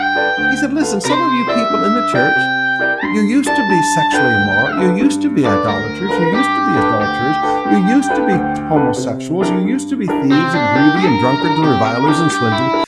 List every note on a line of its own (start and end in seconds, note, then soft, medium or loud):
0.00 0.25 G2 medium
0.00 0.58 G5 medium
0.15 0.26 F4 medium
0.15 0.26 A4 medium
0.15 0.27 B4 medium
0.15 0.27 D5 medium
0.37 0.91 D2 medium
0.81 0.92 F4 medium
0.81 0.92 A4 medium
0.81 0.93 B4 medium
0.81 0.93 F5 medium
1.04 1.57 C3 medium
1.04 1.47 C5 medium
1.46 1.58 E4 medium
1.46 1.58 G4 medium
1.46 1.59 A#4 medium
1.46 1.59 D5 medium
1.46 2.13 E5 medium
1.70 2.23 G2 medium
2.13 2.24 E4 medium
2.13 2.24 G4 medium
2.13 2.25 A#4 medium
2.13 2.25 D5 medium
2.13 3.04 G5 medium
2.35 2.89 C3 medium
2.79 2.91 E4 medium
2.79 2.91 G4 medium
2.79 2.91 A#4 medium
2.79 2.91 D5 medium
3.02 3.56 G2 medium
3.02 3.46 C6 medium
3.45 3.57 E4 medium
3.45 3.57 G4 medium
3.45 3.57 A#4 medium
3.45 3.58 D5 medium
3.45 3.68 A5 medium
3.68 4.22 G2 medium
3.68 4.12 A5 medium
4.12 4.23 D4 medium
4.12 4.24 F4 medium
4.12 4.24 A4 medium
4.12 4.24 B4 medium
4.12 4.78 G5 medium
4.34 4.88 D2 medium
4.77 4.89 D4 medium
4.77 4.89 F4 medium
4.77 4.90 A4 medium
4.77 4.90 B4 medium
5.00 5.54 G2 medium
5.43 5.55 D4 medium
5.43 5.55 F4 medium
5.43 5.56 A4 medium
5.43 5.56 B4 medium
5.43 5.67 D5 medium
5.66 6.20 D2 medium
5.66 6.32 A#4 medium
6.09 6.21 D4 medium
6.09 6.21 F4 medium
6.09 6.21 A4 medium
6.09 6.22 B4 medium
6.32 6.86 G2 medium
6.32 6.98 G4 medium
6.75 6.87 D4 medium
6.75 6.87 F4 medium
6.75 6.88 A4 medium
6.75 6.88 B4 medium
6.98 7.52 D2 medium
6.98 8.95 G4 medium
7.42 7.54 D4 medium
7.42 7.54 F4 medium
7.42 7.54 A4 medium
7.42 7.55 B4 medium
7.65 8.19 G2 medium
8.09 8.20 D4 medium
8.09 8.20 F4 medium
8.09 8.21 A4 medium
8.09 8.21 B4 medium
8.31 8.85 D2 medium
8.74 8.86 D4 medium
8.74 8.86 F4 medium
8.74 8.87 A4 medium
8.74 8.87 B4 medium
8.97 9.51 C3 medium
9.41 9.52 D4 medium
9.41 9.53 E4 medium
9.41 9.53 G4 medium
9.41 9.53 A#4 medium
9.64 10.17 G2 medium
10.08 10.19 D4 medium
10.08 10.19 E4 medium
10.08 10.19 G4 medium
10.08 10.20 A#4 medium
10.30 10.84 C3 medium
10.30 10.52 C4 medium
10.54 10.74 D4 medium
10.73 10.85 D4 medium
10.73 10.85 E4 medium
10.73 10.85 G4 medium
10.73 10.96 G4 medium
10.73 10.86 A#4 medium
10.96 11.49 G2 medium
10.96 11.61 A#4 medium
11.40 11.51 D4 medium
11.40 11.51 E4 medium
11.40 11.52 G4 medium
11.40 11.52 A#4 medium
11.63 12.16 C3 medium
11.63 11.84 G4 medium
11.86 12.07 A#4 medium
12.06 12.17 D4 medium
12.06 12.18 E4 medium
12.06 12.18 G4 medium
12.06 12.29 G4 medium
12.06 12.18 A#4 medium
12.29 12.82 G2 medium
12.29 12.51 G4 medium
12.52 12.84 E4 medium
12.72 12.83 D4 medium
12.72 12.84 E4 medium
12.72 12.84 G4 medium
12.72 12.84 A#4 medium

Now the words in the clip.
He said listen some of you people in the church you used to be sexually immoral. You used to be idolaters. You used to be adulterers. You used to be homosexuals. You used to be thieves and greedy and drunkards and revilers and swindlers.